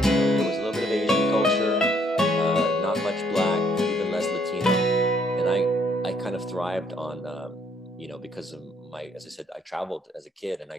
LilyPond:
<<
  \new Staff \with { instrumentName = "Clean electric guitar" } { \time 6/8 \key b \major \tempo 4. = 44 r4. cis''8 dis''8 e''8 | cis''2 r4 | b'2.~ | b'2. | }
  \new Staff \with { instrumentName = "Steel-string acoustic guitar" } { \time 6/8 \key b \major <cis gis b e' b'>8 <b e' b'>8 <gis b e' b'>8 <cis gis b e' b'>8 <gis b e' b'>8 <b e' b'>8 | <e gis b gis' cis''>8 <b gis' cis''>8 <gis b gis' cis''>8 <e gis b gis' cis''>8 <gis b gis' cis''>8 <b gis' cis''>8 | <b, fis b dis' fis' b'>2.~ | <b, fis b dis' fis' b'>2. | }
>>